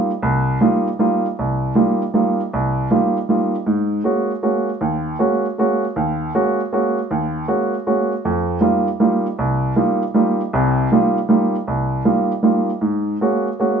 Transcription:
grand piano
Already playing: D#4 F4
0.22 C2
0.61 G3 A#3 D#4 F4
0.99 G3 A#3 D#4 F4
1.39 C2
1.75 G3 A#3 D#4 F4
2.14 G3 A#3 D#4 F4
2.53 C2
2.91 G3 A#3 D#4 F4
3.29 G3 A#3 D#4 F4
3.67 G#2
4.04 G#3 A#3 C#4 F#4
4.43 G#3 A#3 C#4 F#4
4.81 D#2
5.19 G#3 A#3 C#4 F#4
5.58 G#3 A#3 C#4 F#4
5.96 D#2
6.35 G#3 A#3 C#4 F#4
6.73 G#3 A#3 C#4 F#4
7.11 D#2
7.48 G#3 A#3 C#4 F#4
7.87 G#3 A#3 C#4 F#4
8.25 F2
8.61 G3 A#3 D#4 F4
9.00 G3 A#3 D#4 F4
9.39 C2
9.76 G3 A#3 D#4 F4
10.14 G3 A#3 D#4 F4
10.53 C2 C3
10.92 G3 A#3 D#4 F4
11.29 G3 A#3 D#4 F4
11.67 C2
12.05 G3 A#3 D#4 F4
12.43 G3 A#3 D#4 F4
12.81 G#2
13.21 G#3 A#3 C#4 F#4
13.60 G#3 A#3 C#4 F#4

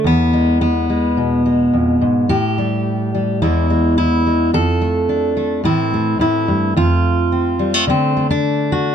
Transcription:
steel-string acoustic guitar
0.04 E2 B3
0.33 G#3
0.61 B3
0.90 G#3
1.17 B2
1.46 G#3
1.73 F2
2.01 G#2
2.29 A2 G4
2.58 G3
3.15 G3
3.42 E2 E3 G#3 B3 E4
3.70 G#3
3.98 E4
4.27 G#3
4.54 F2 A4
4.82 A3
5.09 D4
5.37 A3
5.64 A2 E3 A3 C4 E4
5.94 A3
6.19 A2 E4
6.48 G2
6.77 F2 F4
7.32 C4
7.59 G3
7.74 A3
7.87 D3 A3 C4
8.17 A3
8.31 D4
8.72 F#4

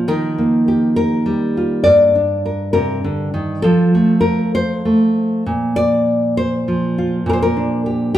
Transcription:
nylon-string guitar
Already playing: F3
0.08 D#3 A#4
0.38 A#3
0.68 G4
0.96 A#4
1.26 G3
1.57 F4
1.84 G2 D5
2.15 D4
2.46 A#4
2.73 C3 A#4
3.04 D3
3.34 D#3
3.62 F3 A4
3.95 A3
4.21 A#4
4.55 C5
4.85 A3
5.46 A#2
5.76 D5
6.37 C5
6.68 F3
6.98 F4
7.26 A#2 A#4
7.33 C5
7.42 A#4
7.57 D4
7.86 G4

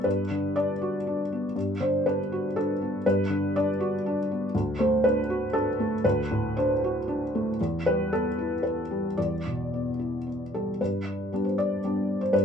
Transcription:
felt piano
Already playing: B3
0.04 G2 B4
0.31 D3
0.56 D4 D5
0.82 F#4
1.07 D4
1.32 B3
1.56 G2
1.80 D3 C5
2.06 D4 B4
2.32 F#4
2.56 D4 A4
2.82 B3
3.06 G2 B4
3.30 D3
3.56 D4 D5
3.80 F#4
4.06 D4
4.31 B3
4.55 D2
4.79 A3 C5
5.04 D4 B4
5.30 F#4
5.53 D4 A4
5.80 A3
6.04 D2 B4
6.31 A2
6.57 D4 C5
6.84 F#4
7.08 D4
7.35 A3
7.61 E2
7.86 G3 B4
8.13 B3 A4
8.39 E4
8.63 B3 B4
8.91 G3
9.17 E2 D5
9.47 B2
9.74 B3
9.99 E4
10.27 B3
10.54 G3 A4
10.81 G2 B4
11.32 G3 B3 D4
11.44 C5
11.58 D5
11.84 G3 B3 D4
12.21 C5
12.33 G2 B4

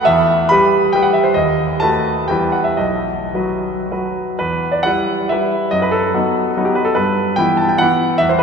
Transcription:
grand piano
0.05 E2 E5
0.49 G3 G4 B4 B5
0.93 G3 G4 B4 G5
1.03 F#5
1.13 E5
1.24 C5
1.34 D#2 D#5
1.80 A3 F#4 B4 A5
2.28 E2 G3 E4 B4 G5
2.52 F#5
2.64 E5
2.77 B1 D#5
3.34 F#3 F#4 B4
3.91 F#3 F#4 B4
4.39 E2 B4
4.72 D5
4.83 G3 E4 B4 F#5
5.29 G3 E4 B4 E5
5.71 F#2 D#5
5.82 B4
5.91 A4
6.14 F#3 B3 D#4
6.57 F#3 B3 D#4
6.65 G4
6.75 B4
6.85 A4
6.95 G2 B4
7.36 E3 B3 E4 G5
7.57 A5
7.69 G5
7.78 E3 B3 E4 F#5
8.18 E2 E5
8.29 C5
8.39 B4

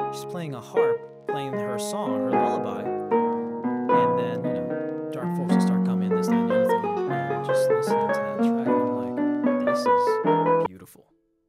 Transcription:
hollow-body jazz guitar
Already playing: C#3 G#3 F4 G#4
0.77 A#4
1.29 G#4
1.53 G#3
2.06 C4
2.31 G#2 D#3 B3 F#4 G#4
2.86 F#4
3.11 A#2 A#4
3.64 B2
3.89 C#3 F3 B3 D#4 B4
4.44 B3 D#4
4.70 D#3
5.22 F3
5.49 F#3 A#3 C#4
6.11 A4
6.28 A#3 A#4
6.50 C5
6.69 A#4
6.84 G#4
6.97 F#4
7.07 C#3 F4
7.30 G#4
7.49 C5
7.70 A4
7.87 G#3 A#4
8.09 C#5
8.39 A#3
8.65 B2 B3 D4 F#4 B4
9.17 D4
9.44 B3 C#5
9.67 D5
9.86 B4
10.07 A4
10.24 E3 G#3 D4 E4 A#4
10.46 B4

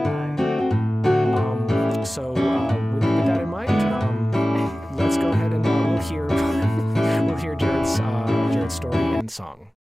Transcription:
steel-string acoustic guitar
0.05 D3
0.37 D3 A3 C4 F#4
0.58 C4 F#4
0.71 A2
1.04 D3 A3 C4 F#4
1.25 C4 F#4
1.36 A2
1.68 E3 G3 C#4 E4
1.89 C#4 E4
2.02 E2
2.35 E3 G3 C#4 E4
2.56 E4
2.69 A2
3.01 E3 G3 C#4 E4
3.22 C#4 E4
3.35 E2
3.67 D3 G#3 B3 E4
3.88 B3 E4
4.01 A2
4.32 E3 G3 C#4 E4
4.66 E2
4.98 E3 G3 C#4 E4
5.32 A2
5.63 E3 G3 C#4 E4
5.84 C#4 E4
5.97 E2
6.29 E3 G3 C#4 E4
6.51 C#4 E4
6.62 A2
6.95 E3 G3 C#4 E4
7.17 C#4 E4
7.28 E2
7.61 E3 G3 C#4 E4
7.94 A2
8.27 E3 G3 C#4 E4
8.47 C#4 E4
8.61 E2
8.92 E3 G3 C#4 E4
9.13 C#4 E4

